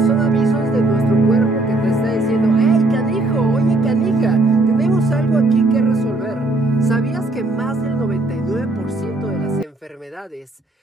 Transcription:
Already playing: cello section A2, ambient pad C#3 A3 B3 E4 G#4
7.54 cello section G2, ambient pad D3
7.70 ambient pad G3
8.27 ambient pad G4

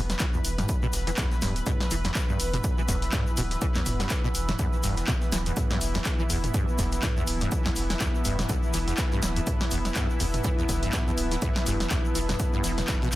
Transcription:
Already playing: sub bass E1, analog synth pad E3 B3 B4, ambient pad E4 B4 E6
0.10 snare, closed hi-hat, shaker
0.19 acid bass E3, kick, snare, clap, closed hi-hat, shaker
0.34 acid bass E2, shaker
0.45 sub bass E1, open hi-hat, shaker
0.58 acid bass G2, snare, closed hi-hat, mid tom, shaker
0.69 kick, closed hi-hat, shaker
0.82 acid bass B2, shaker
0.93 sub bass E1, snare, open hi-hat, shaker
1.07 acid bass E3, snare, closed hi-hat, shaker
1.17 acid bass E2, kick, snare, clap, closed hi-hat, shaker
1.31 snare, shaker
1.42 sub bass D1, acid bass G2, snare, open hi-hat, shaker
1.56 closed hi-hat, shaker
1.66 acid bass B2, kick, closed hi-hat, mid tom, shaker
1.80 snare, shaker
1.91 sub bass E1, acid bass E3, open hi-hat, shaker
2.04 acid bass E2, snare, closed hi-hat, shaker
2.15 kick, snare, clap, closed hi-hat, shaker
2.29 acid bass G2, shaker
2.40 sub bass E1, open hi-hat, shaker
2.54 acid bass B2, closed hi-hat, mid tom, shaker
2.64 kick, closed hi-hat, shaker
2.78 acid bass E3, shaker
2.88 sub bass E1, acid bass E2, kick, snare, open hi-hat, shaker
3.02 snare, closed hi-hat, shaker
3.12 acid bass G2, kick, snare, clap, closed hi-hat, mid tom, shaker
3.27 shaker
3.37 sub bass D1, acid bass B2, open hi-hat, shaker
3.51 snare, closed hi-hat, shaker
3.61 acid bass E3, kick, closed hi-hat, shaker
3.75 acid bass E2, snare, clap, shaker
3.86 sub bass E1, snare, mid tom, open hi-hat, shaker
4.00 acid bass G2, snare, closed hi-hat, shaker
4.10 kick, snare, clap, closed hi-hat, shaker
4.24 acid bass B2, shaker
4.35 sub bass E1, open hi-hat, shaker
4.48 acid bass E3, snare, closed hi-hat, mid tom, shaker
4.59 acid bass E2, kick, closed hi-hat, shaker
4.73 shaker
4.83 sub bass E1, acid bass G2, snare, open hi-hat, shaker
4.97 snare, closed hi-hat, shaker
5.08 acid bass B2, kick, clap, closed hi-hat, shaker
5.22 snare, shaker
5.32 sub bass D1, acid bass E3, snare, open hi-hat, shaker
5.46 acid bass E2, closed hi-hat, shaker
5.57 analog synth pad E4, kick, closed hi-hat, mid tom, shaker
5.70 acid bass G2, snare, shaker
5.81 sub bass E1, open hi-hat, shaker
5.94 acid bass E2, snare, closed hi-hat, shaker
6.05 kick, snare, clap, closed hi-hat, shaker
6.19 acid bass E3, shaker
6.30 sub bass E1, acid bass E2, open hi-hat, shaker
6.44 closed hi-hat, mid tom, shaker
6.54 acid bass G2, kick, closed hi-hat, shaker
6.68 shaker
6.73 ambient pad A5
6.78 sub bass E1, acid bass E2, kick, snare, open hi-hat, shaker
6.92 snare, closed hi-hat, shaker
7.03 acid bass E3, kick, snare, clap, closed hi-hat, mid tom, shaker
7.17 acid bass E2, shaker
7.27 sub bass D1, open hi-hat, shaker
7.41 acid bass G2, snare, closed hi-hat, shaker
7.52 kick, closed hi-hat, shaker
7.65 acid bass E2, snare, clap, shaker
7.76 sub bass E1, snare, open hi-hat, shaker
7.90 acid bass E3, snare, closed hi-hat, shaker
8.00 acid bass E2, kick, snare, clap, closed hi-hat, shaker
8.15 shaker
8.25 sub bass E1, acid bass G2, open hi-hat, shaker
8.39 snare, closed hi-hat, mid tom, shaker
8.49 acid bass E2, kick, closed hi-hat, shaker
8.63 shaker
8.73 sub bass E1, acid bass E3, snare, open hi-hat, shaker
8.88 acid bass E2, snare, closed hi-hat, shaker
8.97 kick, snare, clap, closed hi-hat, shaker
9.12 acid bass G2, snare, shaker
9.22 sub bass D1, snare, open hi-hat, shaker
9.36 acid bass E2, closed hi-hat, shaker
9.47 kick, closed hi-hat, mid tom, shaker
9.61 acid bass E3, snare, shaker
9.71 sub bass E1, acid bass E2, open hi-hat, shaker
9.85 snare, closed hi-hat, shaker
9.95 acid bass G2, kick, snare, clap, closed hi-hat, shaker
10.10 shaker
10.20 sub bass E1, acid bass E2, open hi-hat, shaker
10.34 closed hi-hat, mid tom, shaker
10.44 acid bass E3, kick, closed hi-hat, shaker
10.58 acid bass E2, shaker
10.69 sub bass E1, kick, snare, open hi-hat, shaker
10.83 acid bass G2, snare, closed hi-hat, shaker
10.93 kick, snare, clap, closed hi-hat, mid tom, shaker
11.07 acid bass E2, shaker
11.18 sub bass D1, open hi-hat, shaker
11.31 acid bass E3, snare, closed hi-hat, shaker
11.42 acid bass E2, kick, closed hi-hat, mid tom, shaker
11.55 snare, clap, shaker
11.66 sub bass E1, acid bass G2, snare, open hi-hat, shaker
11.80 snare, closed hi-hat, shaker
11.90 acid bass E2, kick, snare, clap, closed hi-hat, shaker
12.05 shaker
12.15 sub bass E1, acid bass E3, open hi-hat, shaker
12.29 acid bass E2, snare, closed hi-hat, mid tom, shaker
12.40 kick, closed hi-hat, shaker
12.53 acid bass G2, shaker
12.64 sub bass E1, acid bass E3, snare, open hi-hat, shaker
12.78 acid bass B2, snare, closed hi-hat, shaker
12.88 acid bass E1, kick, snare, clap, closed hi-hat, shaker
13.02 acid bass B2, snare, shaker
13.12 shaker

